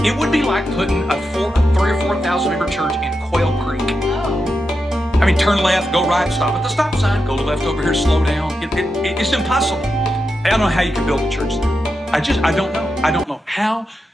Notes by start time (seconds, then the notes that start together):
Already playing: G1
0.00 A3 A#3 D4 F#4
0.21 D3 F3 A#3 D4 G4, high bongo
0.43 A#3 D4 F4 G4, high bongo, claves
0.66 D3 F3 A#3 D4 G4, high bongo
0.88 D2 A#3 D4 G4, high bongo
1.10 D4, muted steel-string acoustic guitar stroke, high bongo, claves
1.34 A#3, high bongo
1.55 D2 D3 F3 A#3 D4 G4, high bongo, low bongo
1.78 A#3 D4 G4
2.00 D3 A3 C4 F#4, high bongo, claves
2.22 A3 C4 F#4
2.44 D3 A3 C4 D4 F#4, high bongo
2.67 D2 A3 C4 F#4, high bongo, claves
2.90 muted steel-string acoustic guitar stroke, high bongo
3.12 A4, high bongo
3.34 G1 D3 A3 C4 F#4, high bongo, low bongo, claves
3.56 A3 C4 F#4, high bongo
3.78 D3 F3 A#3 D4 G4, high bongo
4.01 A#3 D4 F4 G4, high bongo, claves
4.23 D3 F3 A#3 D4 G4, high bongo
4.45 D2 A#3 D4 G4, high bongo
4.68 D4, muted steel-string acoustic guitar stroke, high bongo, claves
4.91 A#3, high bongo
5.13 D2 D3 F3 A#3 D4 G4, high bongo, low bongo
5.36 A#3 D4 G4
5.58 D3 A3 C4 F#4, high bongo, claves
5.81 A3 C4 F#4
6.03 D3 A3 C4 D4 F#4, high bongo
6.25 A1 A3 C4 F#4, high bongo, claves
6.48 muted steel-string acoustic guitar stroke, high bongo
6.70 A4, high bongo
6.92 G1 D3 A3 C4 F#4, high bongo, low bongo, claves
7.15 A3 C4 F#4, high bongo
7.38 D3 F3 A#3 D4 G4, high bongo
7.60 A#3 D4 F4 G4, high bongo, claves
7.82 D3 F3 A#3 D4 G4, high bongo
8.05 D2 A#3 D4 G4, high bongo
8.27 D4, muted steel-string acoustic guitar stroke, high bongo, claves
8.50 A#3, high bongo
8.72 D2 D3 F3 A#3 D4 G4, high bongo, low bongo
8.94 A#3 D4 G4
9.17 D3 A3 C4 F#4, high bongo, claves
9.38 A3 C4 F#4
9.61 D3 A3 C4 D4 F#4, high bongo
9.83 A1 A3 C4 F#4, high bongo, claves
10.06 muted steel-string acoustic guitar stroke, high bongo
10.28 A4, high bongo
10.50 G1 D3 A3 C4 F#4, high bongo, low bongo, claves
10.73 A3 C4 F#4, high bongo
10.95 D3 F3 A#3 D4 G4, high bongo
11.18 A#3 D4 F4 G4, high bongo, claves
11.40 D3 F3 A#3 D4 G4, high bongo
11.62 D2 A#3 D4 G4, high bongo
11.85 D4, muted steel-string acoustic guitar stroke, high bongo, claves
12.07 A#3, high bongo
12.29 D2 D3 F3 A#3 D4 G4, high bongo, low bongo
12.51 A#3 D4 G4
12.73 D3 A3 C4 F#4, high bongo, claves
12.96 A3 C4 F#4
13.18 D3 A3 C4 D4 F#4, high bongo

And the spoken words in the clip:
It would be like putting a four, a three or four thousand member church in Quail Creek. Oh. I mean, turn left, go right, stop at the stop sign, go left over here, slow down. It, it, it's impossible. I don't know how you could build a church there. I just, I don't know. I don't know how,